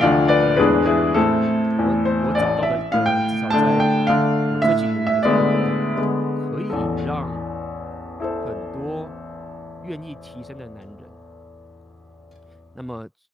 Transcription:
0.01 D2 F3 A3 D4 D5 F5
0.28 B4 D5
0.57 E2 E3 G#3 D4 G#4 B4
0.86 E4 G#4
1.14 A2 A3 C4 E4 A4
1.79 E2
2.05 C5
2.35 A1 D5
2.63 E5
2.92 A2 F5
3.06 G5
3.50 D3 A3 D4 A5
3.80 G5
4.07 D3 A3 D4 F5
4.62 A2 E5
5.07 E5
5.23 D3 G#3 B3 D5
5.97 D3 G#3 B3
6.70 A1 E2 A4
8.20 E4 A4 C5

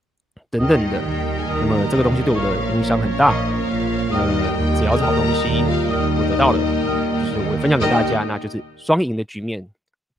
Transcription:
0.59 D#2 A#2 D#3 G3 D#4 A#4 D#5 G5
0.82 A#3 A#4 D#5 G5
0.94 G4 G5
1.04 D#2 D#3 G4 G5
1.27 A#3 A#4 D#5 G5
1.38 G#4 G#5
1.48 D#2 D#3 A#4 D#5 G5 A#5
1.70 A#3 A#4 D#5 G5
1.92 D#2 D#3 D#4 D#5
2.08 F4 F5
2.13 A#3 A#4 D#5 G5
2.23 D#4 D#5
2.35 A#1 A#2 F3 A#3 F4 A#4 C#5 F5
2.58 A#3 A#4 C#5 F5
2.80 A#1 A#2 A#3 A#4
2.95 C4 C5
3.02 A#3 A#4 C#5 F5
3.10 C#4 C#5
3.24 A#1 A#2 D#4 A#4 C#5 D#5 F5
3.47 A#3 A#4 C#5 F5
3.55 C#4 C#5
3.68 A#1 A#2 F4 F5
3.90 A#3 A#4 C#5 F5
4.11 D#2 A#2 G3 D#4 A#4 D#5 G5
4.33 A#3 A#4 D#5 G5
4.45 G4 G5
4.56 D#2 G4 G5
4.77 A#3 A#4 D#5 G5
4.90 G#4 G#5
5.00 D#2 A#4 D#5 G5 A#5
5.22 A#3 A#4 D#5 G5
5.46 D#2
5.68 A#3 F4 A#4 D#5 F5 G5
5.91 D#2 D#4 A#4 D#5 G5
6.15 A#3 A#4 D#5 G5
6.39 D#2
6.61 A#3 A#4 D#5 G5
6.85 D#2 A#4 D#5 G5
7.09 A#3 A#4 D#5 G5
7.34 D#2
7.58 A#3 A#4 D#5 G5
7.80 D#2 A#2 G3 D#4 G4 A#4 D#5 G5

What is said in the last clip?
等等的。那么这个东西对我的影响很大。那么只要是好东西，我得到了，就是我分享给大家，那就是双赢的局面，